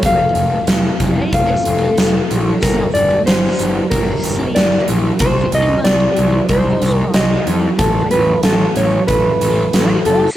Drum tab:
HH |xxxxxxxx|xxxxxxxx|xxxxxxxx|xxxxxxxx|
SD |--o---o-|--o---o-|--o---o-|--o---o-|
BD |o--oo---|o---o---|o---o---|o---o---|